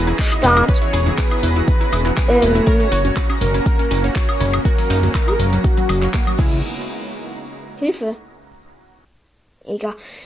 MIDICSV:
0, 0, Header, 1, 7, 480
1, 0, Start_track
1, 0, Tempo, 495868
1, 663, Time_signature, 4, 2, 24, 8
1, 8759, End_track
2, 0, Start_track
2, 0, Title_t, "Synth texture"
2, 0, Program_c, 0, 99
2, 0, Note_on_c, 0, 82, 90
2, 6434, Note_off_c, 0, 82, 0
2, 8759, End_track
3, 0, Start_track
3, 0, Title_t, "Analog synth lead"
3, 0, Program_c, 1, 81
3, 185, Note_on_c, 1, 75, 92
3, 619, Note_off_c, 1, 75, 0
3, 662, Note_on_c, 1, 73, 93
3, 1097, Note_off_c, 1, 73, 0
3, 1143, Note_on_c, 1, 71, 98
3, 1578, Note_off_c, 1, 71, 0
3, 1625, Note_on_c, 1, 71, 102
3, 2059, Note_off_c, 1, 71, 0
3, 2102, Note_on_c, 1, 71, 90
3, 2537, Note_off_c, 1, 71, 0
3, 2584, Note_on_c, 1, 73, 105
3, 3213, Note_off_c, 1, 73, 0
3, 3303, Note_on_c, 1, 70, 100
3, 3933, Note_off_c, 1, 70, 0
3, 4023, Note_on_c, 1, 73, 95
3, 4458, Note_off_c, 1, 73, 0
3, 4504, Note_on_c, 1, 70, 92
3, 4938, Note_off_c, 1, 70, 0
3, 4984, Note_on_c, 1, 70, 100
3, 5418, Note_off_c, 1, 70, 0
3, 5464, Note_on_c, 1, 66, 93
3, 5898, Note_off_c, 1, 66, 0
3, 5941, Note_on_c, 1, 66, 91
3, 6177, Note_off_c, 1, 66, 0
3, 6182, Note_on_c, 1, 64, 88
3, 6364, Note_off_c, 1, 64, 0
3, 8759, End_track
4, 0, Start_track
4, 0, Title_t, "Synth pluck"
4, 0, Program_c, 2, 84
4, 70, Note_on_c, 2, 64, 66
4, 144, Note_off_c, 2, 64, 0
4, 182, Note_on_c, 2, 68, 100
4, 266, Note_off_c, 2, 68, 0
4, 309, Note_on_c, 2, 64, 67
4, 384, Note_off_c, 2, 64, 0
4, 421, Note_on_c, 2, 64, 69
4, 505, Note_off_c, 2, 64, 0
4, 549, Note_on_c, 2, 64, 68
4, 624, Note_off_c, 2, 64, 0
4, 662, Note_on_c, 2, 71, 104
4, 745, Note_off_c, 2, 71, 0
4, 789, Note_on_c, 2, 64, 69
4, 864, Note_off_c, 2, 64, 0
4, 902, Note_on_c, 2, 68, 91
4, 986, Note_off_c, 2, 68, 0
4, 1029, Note_on_c, 2, 64, 64
4, 1104, Note_off_c, 2, 64, 0
4, 1143, Note_on_c, 2, 68, 94
4, 1226, Note_off_c, 2, 68, 0
4, 1271, Note_on_c, 2, 64, 66
4, 1345, Note_off_c, 2, 64, 0
4, 1384, Note_on_c, 2, 64, 67
4, 1467, Note_off_c, 2, 64, 0
4, 1511, Note_on_c, 2, 64, 65
4, 1585, Note_off_c, 2, 64, 0
4, 1751, Note_on_c, 2, 64, 70
4, 1824, Note_off_c, 2, 64, 0
4, 1864, Note_on_c, 2, 64, 70
4, 1946, Note_off_c, 2, 64, 0
4, 1991, Note_on_c, 2, 64, 64
4, 2065, Note_off_c, 2, 64, 0
4, 2104, Note_on_c, 2, 68, 98
4, 2186, Note_off_c, 2, 68, 0
4, 2230, Note_on_c, 2, 64, 69
4, 2304, Note_off_c, 2, 64, 0
4, 2344, Note_on_c, 2, 64, 68
4, 2427, Note_off_c, 2, 64, 0
4, 2471, Note_on_c, 2, 64, 66
4, 2545, Note_off_c, 2, 64, 0
4, 2584, Note_on_c, 2, 70, 105
4, 2667, Note_off_c, 2, 70, 0
4, 2711, Note_on_c, 2, 61, 65
4, 2785, Note_off_c, 2, 61, 0
4, 2824, Note_on_c, 2, 66, 88
4, 2907, Note_off_c, 2, 66, 0
4, 2951, Note_on_c, 2, 61, 67
4, 3025, Note_off_c, 2, 61, 0
4, 3064, Note_on_c, 2, 66, 93
4, 3147, Note_off_c, 2, 66, 0
4, 3190, Note_on_c, 2, 61, 68
4, 3264, Note_off_c, 2, 61, 0
4, 3304, Note_on_c, 2, 61, 66
4, 3387, Note_off_c, 2, 61, 0
4, 3431, Note_on_c, 2, 61, 64
4, 3505, Note_off_c, 2, 61, 0
4, 3671, Note_on_c, 2, 61, 71
4, 3745, Note_off_c, 2, 61, 0
4, 3784, Note_on_c, 2, 61, 72
4, 3867, Note_off_c, 2, 61, 0
4, 3911, Note_on_c, 2, 61, 65
4, 3985, Note_off_c, 2, 61, 0
4, 4024, Note_on_c, 2, 66, 98
4, 4107, Note_off_c, 2, 66, 0
4, 4150, Note_on_c, 2, 61, 67
4, 4224, Note_off_c, 2, 61, 0
4, 4264, Note_on_c, 2, 61, 69
4, 4347, Note_off_c, 2, 61, 0
4, 4390, Note_on_c, 2, 61, 64
4, 4464, Note_off_c, 2, 61, 0
4, 4503, Note_on_c, 2, 66, 102
4, 4586, Note_off_c, 2, 66, 0
4, 4631, Note_on_c, 2, 54, 69
4, 4705, Note_off_c, 2, 54, 0
4, 4744, Note_on_c, 2, 63, 93
4, 4827, Note_off_c, 2, 63, 0
4, 4871, Note_on_c, 2, 54, 67
4, 4945, Note_off_c, 2, 54, 0
4, 4983, Note_on_c, 2, 63, 96
4, 5066, Note_off_c, 2, 63, 0
4, 5110, Note_on_c, 2, 54, 65
4, 5184, Note_off_c, 2, 54, 0
4, 5223, Note_on_c, 2, 54, 64
4, 5306, Note_off_c, 2, 54, 0
4, 5351, Note_on_c, 2, 54, 69
4, 5424, Note_off_c, 2, 54, 0
4, 5590, Note_on_c, 2, 54, 68
4, 5664, Note_off_c, 2, 54, 0
4, 5703, Note_on_c, 2, 54, 69
4, 5786, Note_off_c, 2, 54, 0
4, 5830, Note_on_c, 2, 54, 67
4, 5904, Note_off_c, 2, 54, 0
4, 5943, Note_on_c, 2, 58, 98
4, 6026, Note_off_c, 2, 58, 0
4, 6069, Note_on_c, 2, 54, 68
4, 6144, Note_off_c, 2, 54, 0
4, 6182, Note_on_c, 2, 56, 98
4, 6364, Note_off_c, 2, 56, 0
4, 8759, End_track
5, 0, Start_track
5, 0, Title_t, "Supersaw synth"
5, 0, Program_c, 3, 81
5, 0, Note_on_c, 3, 52, 84
5, 0, Note_on_c, 3, 59, 72
5, 0, Note_on_c, 3, 61, 75
5, 0, Note_on_c, 3, 66, 76
5, 0, Note_on_c, 3, 68, 95
5, 2545, Note_off_c, 3, 52, 0
5, 2545, Note_off_c, 3, 59, 0
5, 2545, Note_off_c, 3, 61, 0
5, 2545, Note_off_c, 3, 68, 0
5, 2585, Note_on_c, 3, 58, 83
5, 2585, Note_on_c, 3, 61, 77
5, 6145, Note_off_c, 3, 66, 0
5, 6148, Note_off_c, 3, 58, 0
5, 6148, Note_off_c, 3, 61, 0
5, 6182, Note_on_c, 3, 56, 70
5, 6182, Note_on_c, 3, 59, 70
5, 6182, Note_on_c, 3, 63, 70
5, 6182, Note_on_c, 3, 64, 81
5, 6183, Note_on_c, 3, 49, 74
5, 6406, Note_off_c, 3, 49, 0
5, 6406, Note_off_c, 3, 56, 0
5, 6406, Note_off_c, 3, 59, 0
5, 6406, Note_off_c, 3, 63, 0
5, 6406, Note_off_c, 3, 64, 0
5, 8759, End_track
6, 0, Start_track
6, 0, Title_t, "Analog synth bass"
6, 0, Program_c, 4, 38
6, 0, Note_on_c, 4, 28, 94
6, 124, Note_off_c, 4, 28, 0
6, 423, Note_on_c, 4, 28, 106
6, 604, Note_off_c, 4, 28, 0
6, 904, Note_on_c, 4, 28, 102
6, 1084, Note_off_c, 4, 28, 0
6, 1385, Note_on_c, 4, 28, 100
6, 1565, Note_off_c, 4, 28, 0
6, 1864, Note_on_c, 4, 28, 93
6, 2044, Note_off_c, 4, 28, 0
6, 2344, Note_on_c, 4, 28, 109
6, 2524, Note_off_c, 4, 28, 0
6, 2825, Note_on_c, 4, 30, 103
6, 3005, Note_off_c, 4, 30, 0
6, 3303, Note_on_c, 4, 30, 103
6, 3484, Note_off_c, 4, 30, 0
6, 3783, Note_on_c, 4, 30, 96
6, 3964, Note_off_c, 4, 30, 0
6, 4262, Note_on_c, 4, 30, 107
6, 4443, Note_off_c, 4, 30, 0
6, 4742, Note_on_c, 4, 30, 106
6, 4923, Note_off_c, 4, 30, 0
6, 5222, Note_on_c, 4, 30, 103
6, 5403, Note_off_c, 4, 30, 0
6, 5702, Note_on_c, 4, 30, 97
6, 5883, Note_off_c, 4, 30, 0
6, 6183, Note_on_c, 4, 37, 105
6, 6406, Note_off_c, 4, 37, 0
6, 8759, End_track
7, 0, Start_track
7, 0, Title_t, "Drums"
7, 68, Note_on_c, 9, 54, 56
7, 70, Note_on_c, 9, 76, 73
7, 71, Note_on_c, 9, 42, 37
7, 165, Note_off_c, 9, 54, 0
7, 167, Note_off_c, 9, 76, 0
7, 168, Note_off_c, 9, 42, 0
7, 183, Note_on_c, 9, 36, 110
7, 183, Note_on_c, 9, 39, 116
7, 184, Note_on_c, 9, 42, 63
7, 279, Note_off_c, 9, 39, 0
7, 280, Note_off_c, 9, 36, 0
7, 281, Note_off_c, 9, 42, 0
7, 309, Note_on_c, 9, 76, 39
7, 311, Note_off_c, 9, 76, 0
7, 311, Note_on_c, 9, 42, 39
7, 311, Note_on_c, 9, 76, 88
7, 408, Note_off_c, 9, 42, 0
7, 408, Note_off_c, 9, 76, 0
7, 421, Note_on_c, 9, 54, 105
7, 423, Note_on_c, 9, 46, 112
7, 423, Note_on_c, 9, 63, 66
7, 518, Note_off_c, 9, 54, 0
7, 520, Note_off_c, 9, 46, 0
7, 520, Note_off_c, 9, 63, 0
7, 544, Note_on_c, 9, 76, 39
7, 550, Note_off_c, 9, 76, 0
7, 550, Note_on_c, 9, 42, 39
7, 550, Note_on_c, 9, 76, 84
7, 551, Note_on_c, 9, 54, 51
7, 647, Note_off_c, 9, 42, 0
7, 647, Note_off_c, 9, 76, 0
7, 648, Note_off_c, 9, 54, 0
7, 661, Note_on_c, 9, 54, 38
7, 664, Note_on_c, 9, 36, 121
7, 665, Note_on_c, 9, 42, 65
7, 758, Note_off_c, 9, 54, 0
7, 760, Note_off_c, 9, 36, 0
7, 761, Note_off_c, 9, 42, 0
7, 792, Note_on_c, 9, 42, 38
7, 889, Note_off_c, 9, 42, 0
7, 902, Note_on_c, 9, 76, 73
7, 904, Note_on_c, 9, 46, 102
7, 905, Note_on_c, 9, 54, 91
7, 999, Note_off_c, 9, 76, 0
7, 1001, Note_off_c, 9, 46, 0
7, 1002, Note_off_c, 9, 54, 0
7, 1027, Note_on_c, 9, 64, 85
7, 1032, Note_on_c, 9, 42, 41
7, 1034, Note_on_c, 9, 54, 49
7, 1124, Note_off_c, 9, 64, 0
7, 1129, Note_off_c, 9, 42, 0
7, 1131, Note_off_c, 9, 54, 0
7, 1144, Note_on_c, 9, 36, 106
7, 1144, Note_on_c, 9, 39, 112
7, 1146, Note_on_c, 9, 42, 70
7, 1146, Note_on_c, 9, 54, 38
7, 1148, Note_on_c, 9, 76, 35
7, 1240, Note_off_c, 9, 36, 0
7, 1241, Note_off_c, 9, 39, 0
7, 1243, Note_off_c, 9, 42, 0
7, 1243, Note_off_c, 9, 54, 0
7, 1245, Note_off_c, 9, 76, 0
7, 1272, Note_on_c, 9, 42, 39
7, 1272, Note_on_c, 9, 76, 70
7, 1369, Note_off_c, 9, 42, 0
7, 1369, Note_off_c, 9, 76, 0
7, 1380, Note_on_c, 9, 63, 67
7, 1382, Note_on_c, 9, 54, 85
7, 1385, Note_on_c, 9, 46, 106
7, 1385, Note_on_c, 9, 76, 36
7, 1477, Note_off_c, 9, 63, 0
7, 1479, Note_off_c, 9, 54, 0
7, 1482, Note_off_c, 9, 46, 0
7, 1482, Note_off_c, 9, 76, 0
7, 1512, Note_on_c, 9, 42, 40
7, 1512, Note_on_c, 9, 54, 48
7, 1609, Note_off_c, 9, 42, 0
7, 1609, Note_off_c, 9, 54, 0
7, 1624, Note_on_c, 9, 36, 121
7, 1626, Note_on_c, 9, 42, 67
7, 1626, Note_on_c, 9, 54, 39
7, 1721, Note_off_c, 9, 36, 0
7, 1723, Note_off_c, 9, 42, 0
7, 1723, Note_off_c, 9, 54, 0
7, 1750, Note_on_c, 9, 76, 76
7, 1753, Note_on_c, 9, 42, 41
7, 1846, Note_off_c, 9, 76, 0
7, 1850, Note_off_c, 9, 42, 0
7, 1865, Note_on_c, 9, 46, 99
7, 1865, Note_on_c, 9, 54, 91
7, 1865, Note_on_c, 9, 76, 66
7, 1962, Note_off_c, 9, 46, 0
7, 1962, Note_off_c, 9, 54, 0
7, 1962, Note_off_c, 9, 76, 0
7, 1988, Note_on_c, 9, 76, 41
7, 1990, Note_on_c, 9, 39, 33
7, 1990, Note_on_c, 9, 54, 50
7, 1991, Note_on_c, 9, 42, 40
7, 2085, Note_off_c, 9, 76, 0
7, 2087, Note_off_c, 9, 39, 0
7, 2087, Note_off_c, 9, 54, 0
7, 2088, Note_off_c, 9, 42, 0
7, 2104, Note_on_c, 9, 36, 106
7, 2104, Note_on_c, 9, 39, 112
7, 2105, Note_on_c, 9, 42, 64
7, 2108, Note_on_c, 9, 54, 38
7, 2201, Note_off_c, 9, 36, 0
7, 2201, Note_off_c, 9, 39, 0
7, 2202, Note_off_c, 9, 42, 0
7, 2205, Note_off_c, 9, 54, 0
7, 2224, Note_on_c, 9, 76, 41
7, 2232, Note_on_c, 9, 42, 39
7, 2321, Note_off_c, 9, 76, 0
7, 2329, Note_off_c, 9, 42, 0
7, 2340, Note_on_c, 9, 63, 74
7, 2345, Note_on_c, 9, 46, 107
7, 2349, Note_on_c, 9, 54, 84
7, 2437, Note_off_c, 9, 63, 0
7, 2442, Note_off_c, 9, 46, 0
7, 2446, Note_off_c, 9, 54, 0
7, 2468, Note_on_c, 9, 54, 55
7, 2472, Note_on_c, 9, 42, 40
7, 2565, Note_off_c, 9, 54, 0
7, 2569, Note_off_c, 9, 42, 0
7, 2579, Note_on_c, 9, 76, 83
7, 2581, Note_on_c, 9, 54, 40
7, 2583, Note_on_c, 9, 36, 119
7, 2585, Note_on_c, 9, 42, 70
7, 2676, Note_off_c, 9, 76, 0
7, 2678, Note_off_c, 9, 54, 0
7, 2680, Note_off_c, 9, 36, 0
7, 2682, Note_off_c, 9, 42, 0
7, 2710, Note_on_c, 9, 42, 39
7, 2807, Note_off_c, 9, 42, 0
7, 2821, Note_on_c, 9, 54, 89
7, 2823, Note_on_c, 9, 76, 42
7, 2824, Note_on_c, 9, 46, 101
7, 2917, Note_off_c, 9, 54, 0
7, 2920, Note_off_c, 9, 76, 0
7, 2921, Note_off_c, 9, 46, 0
7, 2946, Note_on_c, 9, 54, 51
7, 2951, Note_on_c, 9, 42, 41
7, 2955, Note_on_c, 9, 64, 78
7, 3042, Note_off_c, 9, 54, 0
7, 3048, Note_off_c, 9, 42, 0
7, 3052, Note_off_c, 9, 64, 0
7, 3063, Note_on_c, 9, 36, 102
7, 3063, Note_on_c, 9, 39, 113
7, 3065, Note_on_c, 9, 42, 72
7, 3065, Note_on_c, 9, 76, 42
7, 3160, Note_off_c, 9, 36, 0
7, 3160, Note_off_c, 9, 39, 0
7, 3161, Note_off_c, 9, 42, 0
7, 3162, Note_off_c, 9, 76, 0
7, 3192, Note_on_c, 9, 42, 42
7, 3192, Note_on_c, 9, 76, 72
7, 3289, Note_off_c, 9, 42, 0
7, 3289, Note_off_c, 9, 76, 0
7, 3300, Note_on_c, 9, 63, 68
7, 3301, Note_on_c, 9, 54, 93
7, 3304, Note_on_c, 9, 46, 101
7, 3396, Note_off_c, 9, 63, 0
7, 3398, Note_off_c, 9, 54, 0
7, 3400, Note_off_c, 9, 46, 0
7, 3428, Note_on_c, 9, 76, 78
7, 3431, Note_on_c, 9, 42, 40
7, 3431, Note_on_c, 9, 54, 53
7, 3525, Note_off_c, 9, 76, 0
7, 3527, Note_off_c, 9, 42, 0
7, 3528, Note_off_c, 9, 54, 0
7, 3543, Note_on_c, 9, 36, 112
7, 3544, Note_on_c, 9, 54, 40
7, 3545, Note_on_c, 9, 42, 67
7, 3640, Note_off_c, 9, 36, 0
7, 3641, Note_off_c, 9, 42, 0
7, 3641, Note_off_c, 9, 54, 0
7, 3672, Note_on_c, 9, 42, 40
7, 3672, Note_on_c, 9, 76, 38
7, 3769, Note_off_c, 9, 42, 0
7, 3769, Note_off_c, 9, 76, 0
7, 3782, Note_on_c, 9, 54, 87
7, 3784, Note_on_c, 9, 46, 99
7, 3879, Note_off_c, 9, 54, 0
7, 3881, Note_off_c, 9, 46, 0
7, 3906, Note_on_c, 9, 76, 37
7, 3911, Note_on_c, 9, 42, 40
7, 3914, Note_on_c, 9, 54, 53
7, 4003, Note_off_c, 9, 76, 0
7, 4008, Note_off_c, 9, 42, 0
7, 4011, Note_off_c, 9, 54, 0
7, 4022, Note_on_c, 9, 39, 120
7, 4023, Note_on_c, 9, 36, 98
7, 4024, Note_on_c, 9, 42, 70
7, 4119, Note_off_c, 9, 39, 0
7, 4120, Note_off_c, 9, 36, 0
7, 4120, Note_off_c, 9, 42, 0
7, 4151, Note_on_c, 9, 42, 42
7, 4151, Note_on_c, 9, 76, 85
7, 4247, Note_off_c, 9, 42, 0
7, 4247, Note_off_c, 9, 76, 0
7, 4264, Note_on_c, 9, 46, 108
7, 4264, Note_on_c, 9, 54, 91
7, 4266, Note_on_c, 9, 76, 76
7, 4267, Note_on_c, 9, 63, 73
7, 4361, Note_off_c, 9, 46, 0
7, 4361, Note_off_c, 9, 54, 0
7, 4363, Note_off_c, 9, 76, 0
7, 4364, Note_off_c, 9, 63, 0
7, 4388, Note_on_c, 9, 54, 47
7, 4390, Note_on_c, 9, 42, 41
7, 4390, Note_on_c, 9, 76, 81
7, 4484, Note_off_c, 9, 54, 0
7, 4487, Note_off_c, 9, 42, 0
7, 4487, Note_off_c, 9, 76, 0
7, 4497, Note_on_c, 9, 54, 39
7, 4502, Note_on_c, 9, 36, 121
7, 4504, Note_on_c, 9, 42, 70
7, 4505, Note_on_c, 9, 76, 39
7, 4593, Note_off_c, 9, 54, 0
7, 4599, Note_off_c, 9, 36, 0
7, 4600, Note_off_c, 9, 42, 0
7, 4602, Note_off_c, 9, 76, 0
7, 4631, Note_on_c, 9, 46, 60
7, 4728, Note_off_c, 9, 46, 0
7, 4744, Note_on_c, 9, 46, 100
7, 4744, Note_on_c, 9, 76, 41
7, 4747, Note_on_c, 9, 54, 90
7, 4841, Note_off_c, 9, 46, 0
7, 4841, Note_off_c, 9, 76, 0
7, 4843, Note_off_c, 9, 54, 0
7, 4864, Note_on_c, 9, 64, 88
7, 4871, Note_on_c, 9, 42, 43
7, 4875, Note_on_c, 9, 54, 46
7, 4961, Note_off_c, 9, 64, 0
7, 4968, Note_off_c, 9, 42, 0
7, 4972, Note_off_c, 9, 54, 0
7, 4982, Note_on_c, 9, 36, 103
7, 4982, Note_on_c, 9, 54, 40
7, 4983, Note_on_c, 9, 39, 121
7, 4984, Note_on_c, 9, 42, 72
7, 5079, Note_off_c, 9, 36, 0
7, 5079, Note_off_c, 9, 54, 0
7, 5080, Note_off_c, 9, 39, 0
7, 5081, Note_off_c, 9, 42, 0
7, 5111, Note_on_c, 9, 42, 42
7, 5111, Note_on_c, 9, 76, 65
7, 5112, Note_off_c, 9, 76, 0
7, 5112, Note_on_c, 9, 76, 76
7, 5208, Note_off_c, 9, 42, 0
7, 5209, Note_off_c, 9, 76, 0
7, 5218, Note_on_c, 9, 63, 75
7, 5223, Note_on_c, 9, 46, 106
7, 5230, Note_on_c, 9, 54, 89
7, 5314, Note_off_c, 9, 63, 0
7, 5320, Note_off_c, 9, 46, 0
7, 5326, Note_off_c, 9, 54, 0
7, 5348, Note_on_c, 9, 76, 40
7, 5349, Note_on_c, 9, 54, 51
7, 5351, Note_on_c, 9, 42, 42
7, 5445, Note_off_c, 9, 76, 0
7, 5446, Note_off_c, 9, 54, 0
7, 5448, Note_off_c, 9, 42, 0
7, 5462, Note_on_c, 9, 36, 123
7, 5462, Note_on_c, 9, 54, 38
7, 5463, Note_on_c, 9, 42, 71
7, 5559, Note_off_c, 9, 36, 0
7, 5559, Note_off_c, 9, 54, 0
7, 5560, Note_off_c, 9, 42, 0
7, 5586, Note_on_c, 9, 76, 43
7, 5590, Note_on_c, 9, 42, 43
7, 5683, Note_off_c, 9, 76, 0
7, 5687, Note_off_c, 9, 42, 0
7, 5702, Note_on_c, 9, 54, 87
7, 5703, Note_on_c, 9, 46, 98
7, 5703, Note_on_c, 9, 76, 64
7, 5799, Note_off_c, 9, 54, 0
7, 5800, Note_off_c, 9, 46, 0
7, 5800, Note_off_c, 9, 76, 0
7, 5829, Note_on_c, 9, 39, 37
7, 5830, Note_on_c, 9, 42, 39
7, 5835, Note_on_c, 9, 54, 51
7, 5926, Note_off_c, 9, 39, 0
7, 5927, Note_off_c, 9, 42, 0
7, 5932, Note_off_c, 9, 54, 0
7, 5941, Note_on_c, 9, 39, 126
7, 5942, Note_on_c, 9, 36, 104
7, 5943, Note_on_c, 9, 42, 67
7, 5945, Note_on_c, 9, 76, 82
7, 6038, Note_off_c, 9, 39, 0
7, 6039, Note_off_c, 9, 36, 0
7, 6040, Note_off_c, 9, 42, 0
7, 6042, Note_off_c, 9, 76, 0
7, 6071, Note_on_c, 9, 42, 44
7, 6071, Note_on_c, 9, 76, 83
7, 6168, Note_off_c, 9, 42, 0
7, 6168, Note_off_c, 9, 76, 0
7, 6177, Note_on_c, 9, 76, 44
7, 6182, Note_on_c, 9, 36, 118
7, 6182, Note_on_c, 9, 54, 94
7, 6184, Note_on_c, 9, 49, 87
7, 6187, Note_on_c, 9, 63, 70
7, 6274, Note_off_c, 9, 76, 0
7, 6279, Note_off_c, 9, 36, 0
7, 6279, Note_off_c, 9, 54, 0
7, 6281, Note_off_c, 9, 49, 0
7, 6283, Note_off_c, 9, 63, 0
7, 6313, Note_on_c, 9, 54, 53
7, 6409, Note_off_c, 9, 54, 0
7, 8759, End_track
0, 0, End_of_file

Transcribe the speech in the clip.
Start. Ähm, mhm. Hilfe. Egal.